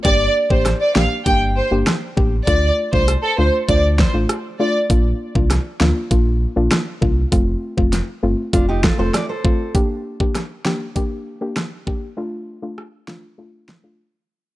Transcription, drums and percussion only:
0.05 kick, closed hi-hat
0.50 kick
0.65 cross-stick, snare, closed hi-hat
0.96 snare
1.26 kick, closed hi-hat
1.87 cross-stick, snare, closed hi-hat
2.17 kick
2.47 kick, closed hi-hat
2.93 kick
3.08 cross-stick, closed hi-hat
3.69 kick, closed hi-hat
3.99 kick, snare
4.29 cross-stick, closed hi-hat
4.90 kick, closed hi-hat
5.35 kick
5.50 cross-stick, snare, closed hi-hat
5.80 snare
6.11 kick, closed hi-hat
6.71 cross-stick, snare, closed hi-hat
7.02 kick
7.32 kick, closed hi-hat
7.78 kick
7.93 snare, closed hi-hat
8.53 kick, closed hi-hat
8.84 kick, snare
9.14 cross-stick, snare, closed hi-hat
9.45 kick
9.75 kick, closed hi-hat
10.20 kick
10.35 cross-stick, snare, closed hi-hat
10.65 snare
10.96 kick, closed hi-hat
11.56 cross-stick, snare, closed hi-hat
11.87 kick
12.78 cross-stick
13.08 snare
13.69 snare

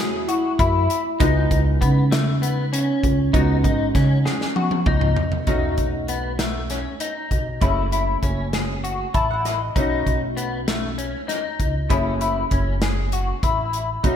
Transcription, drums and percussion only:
0.29 closed hi-hat
0.59 kick, closed hi-hat
0.90 closed hi-hat
1.20 kick, closed hi-hat
1.51 kick, closed hi-hat
1.82 kick, closed hi-hat
2.12 snare, closed hi-hat
2.43 closed hi-hat
2.74 closed hi-hat
3.03 kick, closed hi-hat
3.34 kick, closed hi-hat
3.64 kick, closed hi-hat
3.95 kick, snare, closed hi-hat
4.26 snare
4.41 snare
4.56 high tom
4.71 high tom
4.86 kick, mid tom
5.01 mid tom
5.16 floor tom
5.32 floor tom
5.47 kick, closed hi-hat
5.78 kick, closed hi-hat
6.08 closed hi-hat
6.39 snare, closed hi-hat
6.70 snare, closed hi-hat
7.00 closed hi-hat
7.31 kick, closed hi-hat
7.62 kick, closed hi-hat
7.92 closed hi-hat
8.23 kick, closed hi-hat
8.53 snare, closed hi-hat
8.84 closed hi-hat
9.14 kick, closed hi-hat
9.45 snare, closed hi-hat
9.76 kick, closed hi-hat
10.07 kick, closed hi-hat
10.37 closed hi-hat
10.68 snare, closed hi-hat
10.99 closed hi-hat
11.29 snare, closed hi-hat
11.60 kick, closed hi-hat
11.90 kick, closed hi-hat
12.21 closed hi-hat
12.51 kick, closed hi-hat
12.82 snare, closed hi-hat
13.12 closed hi-hat
13.43 kick, closed hi-hat
13.73 closed hi-hat
14.04 kick, closed hi-hat

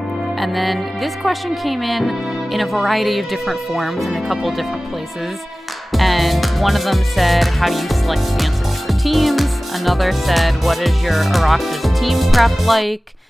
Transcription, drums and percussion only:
5.69 clap
5.94 kick, closed hi-hat, crash, tambourine
6.06 closed hi-hat, tambourine
6.19 open hi-hat
6.31 closed hi-hat, tambourine
6.43 kick, clap, closed hi-hat, tambourine
6.56 closed hi-hat, tambourine
6.69 open hi-hat
6.80 closed hi-hat, tambourine
6.92 kick, closed hi-hat, tambourine
7.05 open hi-hat, tambourine
7.17 open hi-hat
7.29 closed hi-hat, tambourine
7.41 kick, clap, closed hi-hat, tambourine
7.54 closed hi-hat, tambourine
7.67 open hi-hat
7.78 closed hi-hat, tambourine
7.90 kick, closed hi-hat, tambourine
8.02 closed hi-hat, tambourine
8.16 open hi-hat
8.27 closed hi-hat, tambourine
8.39 kick, clap, closed hi-hat, tambourine
8.53 closed hi-hat, tambourine
8.64 open hi-hat
8.77 closed hi-hat, tambourine
8.89 kick, closed hi-hat, tambourine
9.02 closed hi-hat, tambourine
9.13 open hi-hat
9.26 closed hi-hat, tambourine
9.38 kick, clap, closed hi-hat, tambourine
9.50 closed hi-hat, tambourine
9.63 open hi-hat
9.76 closed hi-hat, tambourine
9.87 kick, closed hi-hat, tambourine
10.01 closed hi-hat, tambourine
10.11 open hi-hat
10.25 closed hi-hat, tambourine
10.37 kick, clap, closed hi-hat, tambourine
10.49 closed hi-hat, tambourine
10.62 open hi-hat
10.73 closed hi-hat, tambourine
10.86 kick, closed hi-hat, tambourine
10.98 open hi-hat, tambourine
11.11 open hi-hat
11.23 closed hi-hat, tambourine
11.35 kick, clap, closed hi-hat, tambourine
11.48 closed hi-hat, tambourine
11.60 open hi-hat
11.73 closed hi-hat, tambourine
11.84 kick, closed hi-hat, tambourine
11.97 closed hi-hat, tambourine
12.10 open hi-hat
12.21 closed hi-hat, tambourine
12.33 kick, clap, closed hi-hat, tambourine
12.46 closed hi-hat, tambourine
12.59 open hi-hat
12.70 closed hi-hat, tambourine

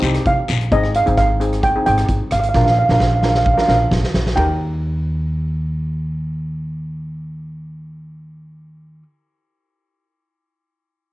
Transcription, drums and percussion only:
0.02 closed hi-hat, short guiro
0.14 cross-stick, closed hi-hat
0.25 kick, closed hi-hat
0.48 cross-stick, closed hi-hat, short guiro
0.61 closed hi-hat
0.72 kick, closed hi-hat
0.84 cross-stick
0.94 closed hi-hat
1.07 closed hi-hat
1.18 kick, cross-stick, closed hi-hat
1.41 closed hi-hat
1.53 cross-stick, closed hi-hat
1.63 kick, closed hi-hat
1.86 closed hi-hat
1.98 cross-stick, closed hi-hat
2.09 kick, closed hi-hat
2.31 cross-stick, closed hi-hat
2.43 closed hi-hat
2.54 kick, snare
2.67 snare
2.89 snare
3.00 kick, snare
3.23 snare
3.35 snare
3.46 kick
3.58 snare
3.69 snare
3.91 kick, snare
4.04 snare
4.14 snare
4.26 snare
4.37 kick, ride

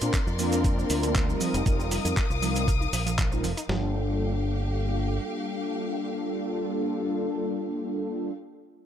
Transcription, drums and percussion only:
0.01 closed hi-hat, maracas, shaker
0.14 kick, clap, closed hi-hat, shaker, maracas
0.27 maracas
0.39 open hi-hat, shaker
0.52 closed hi-hat, maracas, shaker
0.64 kick, closed hi-hat, maracas, shaker
0.79 maracas
0.90 open hi-hat, shaker
1.03 closed hi-hat, maracas, shaker
1.15 kick, clap, closed hi-hat, shaker, maracas
1.30 maracas
1.41 open hi-hat, shaker
1.54 closed hi-hat, shaker, maracas
1.66 kick, closed hi-hat, shaker, maracas
1.80 maracas
1.91 open hi-hat, shaker
2.05 closed hi-hat, shaker, maracas
2.17 kick, clap, closed hi-hat, maracas, shaker
2.31 maracas
2.43 open hi-hat, shaker
2.55 closed hi-hat, maracas, shaker
2.68 kick, closed hi-hat, shaker, maracas
2.82 maracas
2.93 open hi-hat, shaker
3.07 closed hi-hat, shaker, maracas
3.18 kick, clap, closed hi-hat, maracas, shaker
3.32 maracas
3.44 open hi-hat, shaker
3.58 closed hi-hat, shaker, maracas
3.69 snare

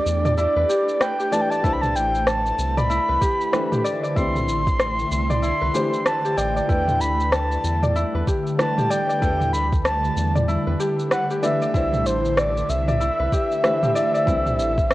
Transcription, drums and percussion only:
0.06 shaker
0.25 mid tom, shaker
0.38 shaker
0.70 shaker
0.89 shaker
1.01 cross-stick, shaker
1.20 shaker
1.33 shaker
1.52 shaker
1.64 kick, shaker
1.83 mid tom, shaker
1.96 shaker
2.15 shaker
2.27 cross-stick, shaker
2.46 shaker
2.59 shaker
2.77 mid tom, shaker
2.91 shaker
3.22 kick, shaker
3.41 shaker
3.53 cross-stick, shaker
3.72 mid tom, shaker
3.85 shaker
4.04 shaker
4.16 kick, shaker
4.35 mid tom, shaker
4.49 shaker
4.67 kick, shaker
4.80 cross-stick, shaker
4.99 shaker
5.12 shaker
5.30 mid tom, shaker
5.43 shaker
5.75 shaker
5.94 shaker
6.06 cross-stick, shaker
6.25 shaker
6.38 shaker
6.57 shaker
6.69 kick, shaker
6.88 mid tom, shaker
7.01 shaker
7.20 shaker
7.32 cross-stick, shaker
7.52 shaker
7.64 shaker
7.83 mid tom, shaker
7.96 shaker
8.27 kick, shaker
8.47 shaker
8.59 cross-stick, shaker
8.78 mid tom, shaker
8.91 shaker
9.10 shaker
9.22 kick, shaker
9.41 mid tom, shaker
9.54 shaker
9.72 kick, shaker
9.85 cross-stick, shaker
10.05 shaker
10.17 shaker
10.35 mid tom, shaker
10.49 shaker
10.80 shaker
10.99 shaker
11.11 cross-stick, shaker
11.31 shaker
11.43 shaker
11.62 shaker
11.74 kick, shaker
11.93 mid tom, shaker
12.06 shaker
12.25 shaker
12.37 cross-stick, shaker
12.57 shaker
12.70 shaker
12.88 mid tom, shaker
13.01 shaker
13.32 kick, shaker
13.52 shaker
13.64 cross-stick, shaker
13.83 mid tom, shaker
13.96 shaker
14.15 shaker
14.27 kick, shaker
14.46 mid tom, shaker
14.59 shaker
14.78 kick, shaker
14.91 cross-stick, shaker

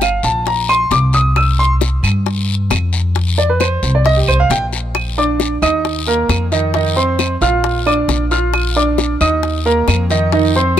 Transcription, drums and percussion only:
0.01 high bongo, short guiro, claves
0.23 high bongo, short guiro
0.46 high bongo, long guiro
0.69 claves
0.91 high bongo, low bongo, short guiro
1.13 high bongo, short guiro
1.36 high bongo, long guiro, claves
1.81 high bongo, short guiro
2.04 short guiro, claves
2.26 high bongo, long guiro
2.70 high bongo, low bongo, short guiro, claves
2.93 short guiro
3.15 high bongo, long guiro
3.38 high bongo
3.60 high bongo, short guiro, claves
3.83 high bongo, short guiro
4.05 high bongo, long guiro
4.28 claves
4.50 high bongo, low bongo, short guiro
4.73 high bongo, short guiro
4.95 high bongo, long guiro, claves
5.40 high bongo, short guiro
5.62 high bongo, short guiro, claves
5.85 high bongo, long guiro
6.07 high bongo
6.29 high bongo, low bongo, short guiro, claves
6.52 high bongo, short guiro
6.74 high bongo, long guiro
6.97 high bongo
7.19 high bongo, short guiro, claves
7.42 short guiro
7.64 high bongo, long guiro
7.86 high bongo, claves
8.09 high bongo, low bongo, short guiro
8.31 high bongo, short guiro
8.54 high bongo, long guiro, claves
8.98 high bongo, short guiro
9.21 high bongo, short guiro, claves
9.43 high bongo, long guiro
9.66 high bongo
9.88 high bongo, low bongo, short guiro, claves
10.10 high bongo, short guiro
10.32 high bongo, long guiro
10.55 high bongo

